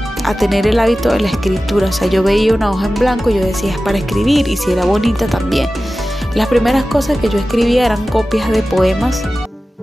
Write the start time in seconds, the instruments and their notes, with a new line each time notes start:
Already playing: string machine B2 A3 G4, synth pluck D4 G4 A4 B4, analog polysynth G5
0.05 synth bell D6, closed hi-hat
0.17 analog synth bass G1, synth pluck D4 G4 A4 B4, snare, closed hi-hat
0.29 closed hi-hat
0.40 analog synth bass A1, analog polysynth F#5, synth bell B5, closed hi-hat
0.52 closed hi-hat
0.63 analog synth bass B1, string machine D3 B3 D4, synth pluck D4 F#4 B4 C#5, analog polysynth D5, kick, closed hi-hat
0.75 closed hi-hat
0.87 analog polysynth C#5, synth bell D6, closed hi-hat
0.98 analog synth bass B1, synth pluck D4 F#4 B4 C#5, closed hi-hat
1.10 analog synth bass B1, synth bell C#6, snare, closed hi-hat
1.22 closed hi-hat
1.33 analog synth bass B1, synth pluck D4 F#4 B4 C#5, analog polysynth E5, synth bell D6, kick, closed hi-hat
1.45 closed hi-hat
1.56 analog synth bass B1, kick, closed hi-hat
1.68 synth pluck D4 F#4 B4 C#5, synth bell E6, closed hi-hat
1.80 analog synth bass B1, kick, closed hi-hat
1.91 analog polysynth D5, synth bell C#6, closed hi-hat
2.03 analog synth bass B1, synth pluck D4 F#4 B4 C#5, snare, closed hi-hat
2.15 closed hi-hat
2.26 analog synth bass E1, analog polysynth B4, synth bell B5, closed hi-hat
2.38 closed hi-hat
2.49 analog synth bass F#1, string machine E3 A3 F#4, synth pluck E4 F#4 A4 C#5, analog polysynth A4, kick, closed hi-hat
2.61 closed hi-hat
2.73 synth bell C#6, closed hi-hat
2.84 analog synth bass F#1, synth pluck E4 F#4 A4 E5, closed hi-hat
2.96 analog synth bass F#1, synth bell B5, snare, closed hi-hat
3.08 closed hi-hat
3.19 analog synth bass F#1, synth pluck E4 F#4 A4 C#5, synth bell A5, kick, closed hi-hat
3.31 closed hi-hat
3.42 analog synth bass F#1, kick, closed hi-hat, high tom
3.54 synth pluck E4 F#4 A4 C#5, synth bell C#6, closed hi-hat
3.66 analog synth bass F#1, closed hi-hat, mid tom
3.77 synth bell B5, closed hi-hat
3.89 analog synth bass F#1, synth pluck E4 F#4 A4 C#5, closed hi-hat
4.01 closed hi-hat, mid tom
4.12 analog synth bass A1, synth bell C#6, floor tom, open hi-hat
4.24 closed hi-hat, floor tom
4.35 analog synth bass B1, string machine D3 B3 D4, synth pluck D4 F#4 B4 C#5, analog polysynth C#5, kick, closed hi-hat, crash
4.47 closed hi-hat
4.59 analog polysynth B4, synth bell D6, closed hi-hat
4.70 analog synth bass B1, synth pluck D4 F#4 B4 C#5, closed hi-hat
4.82 analog synth bass B1, synth bell C#6, snare, closed hi-hat
4.94 closed hi-hat
5.05 analog synth bass B1, synth pluck D4 F#4 B4 C#5, analog polysynth D5, synth bell D6, kick, closed hi-hat
5.17 closed hi-hat
5.29 analog synth bass B1, kick, closed hi-hat
5.40 synth pluck D4 F#4 B4 C#5, synth bell E6, closed hi-hat
5.52 analog synth bass B1, analog polysynth E5, kick, closed hi-hat
5.63 synth bell D6, closed hi-hat
5.75 analog synth bass B1, synth pluck D4 F#4 B4 C#5, snare, closed hi-hat
5.87 closed hi-hat
5.98 analog synth bass G1, string machine B2 A3 G4, synth pluck D4 G4 A4 B4, analog polysynth D5, synth bell B5, closed hi-hat
6.10 closed hi-hat
6.21 kick, closed hi-hat
6.33 closed hi-hat
6.45 analog polysynth C#5, synth bell D6, closed hi-hat
6.56 analog synth bass G1, synth pluck D4 G4 A4 B4, closed hi-hat
6.68 analog synth bass G1, synth bell B5, snare, closed hi-hat
6.80 closed hi-hat
6.91 analog synth bass G1, synth pluck D4 G4 A4 B4, analog polysynth C#5, synth bell D6, kick, closed hi-hat
7.03 closed hi-hat
7.15 analog synth bass G1, analog polysynth A4, kick, closed hi-hat
7.26 synth pluck D4 G4 A4 B4, synth bell E6, closed hi-hat
7.38 analog synth bass G1, closed hi-hat
7.49 synth bell D6, closed hi-hat
7.61 analog synth bass G1, synth pluck D4 G4 A4 C#5, snare, closed hi-hat
7.73 closed hi-hat
7.84 analog synth bass A1, synth bell B5, closed hi-hat
7.96 closed hi-hat
8.08 analog synth bass B1, string machine D3 B3 D4, synth pluck D4 F#4 B4 C#5, analog polysynth D5, kick, closed hi-hat
8.19 closed hi-hat
8.31 analog polysynth C#5, synth bell D6, closed hi-hat
8.42 analog synth bass B1, synth pluck D4 F#4 B4 C#5, closed hi-hat
8.54 analog synth bass B1, synth bell C#6, snare, closed hi-hat
8.66 closed hi-hat
8.77 analog synth bass B1, synth pluck D4 F#4 B4 C#5, analog polysynth E5, synth bell D6, kick, closed hi-hat
8.89 closed hi-hat
9.01 analog synth bass B1, kick, closed hi-hat
9.12 synth pluck D4 F#4 B4 C#5, synth bell E6, closed hi-hat
9.24 analog synth bass B1, analog polysynth F#5, kick, closed hi-hat
9.35 synth bell D6, closed hi-hat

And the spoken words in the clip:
a tener el hábito de la escritura, o sea, yo veía una hoja en blanco y yo decía es para escribir y si era bonita también. Las primeras cosas que yo escribía eran copias de poemas